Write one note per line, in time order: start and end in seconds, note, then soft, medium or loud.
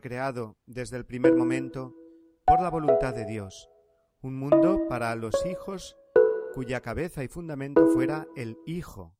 1.24 4.49 E4 medium
1.24 2.44 B4 medium
2.48 2.87 F#5 medium
2.88 4.49 G#4 soft
2.88 4.49 B4 soft
2.88 4.49 E5 medium
4.52 7.73 E4 medium
4.52 5.31 D#5 medium
5.34 6.12 C#5 medium
6.16 7.73 F#4 soft
6.16 7.73 A4 soft
6.16 7.73 B4 medium
7.76 8.85 E4 medium
7.76 8.85 G#4 soft
7.76 8.85 B4 medium